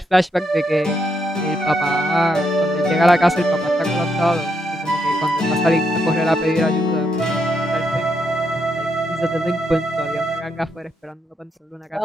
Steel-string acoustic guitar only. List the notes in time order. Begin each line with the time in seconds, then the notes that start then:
0.84 G3 B3 D4
1.35 G3 B3 D4 F#4
1.84 G3 B3 D4 F#4
2.35 F#3 C4 D4 A4
2.84 F#3 C4 D4 A4
3.09 C4 D4 A4
3.35 F#3 C4 D4 A4
3.59 C4 D4 A4
3.84 E2 B2 E3 G3 D4 G4
4.33 E3 G3 D4 G4
4.85 E3 G3 D4 G4
5.10 E3 G3 D4 G4
5.38 B2 F#3 A3 D#4 F#4
5.94 F#3 A3 D#4 F#4
6.25 A3 D#4 F#4
6.55 F#3 A3 D#4 F#4
7.13 E2
7.18 B2 E3
7.26 G3 D4
7.34 E4